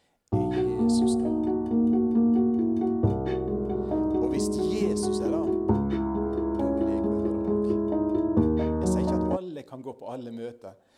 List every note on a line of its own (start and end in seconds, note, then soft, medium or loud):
0.32 3.00 B1 soft
0.56 0.92 F#4 soft
0.79 1.16 A#3 soft
1.01 1.38 F#4 soft
1.25 1.62 D#4 soft
1.47 1.84 F#4 soft
1.71 2.07 A#3 soft
1.93 2.29 F#4 soft
2.15 2.51 A#3 soft
2.35 2.72 F#4 soft
2.59 2.82 E4 soft
2.81 3.04 F#4 soft
3.03 5.65 C2 soft
3.27 3.62 F#4 soft
3.47 3.83 G#3 soft
3.69 4.05 F#4 soft
3.91 4.27 D#4 soft
4.14 4.50 F#4 soft
4.36 4.72 G#3 soft
4.58 4.94 F#4 soft
4.81 5.16 G#3 soft
5.03 5.38 F#4 soft
5.25 5.47 E4 soft
5.47 5.69 F#4 soft
5.69 8.33 C#2 medium
5.92 6.28 E4 soft
6.15 6.50 G#3 soft
6.37 6.72 E4 soft
6.59 6.94 C#4 soft
6.81 7.16 E4 soft
7.04 7.39 G#3 soft
7.25 7.61 E4 soft
7.47 7.83 G#3 soft
7.70 8.06 E4 soft
7.92 8.15 D#4 soft
8.14 8.37 E4 soft
8.37 9.38 D#2 medium
8.59 8.96 D#4 soft
8.83 9.20 F#3 soft
9.07 9.38 D#4 soft
9.31 9.38 C#4 soft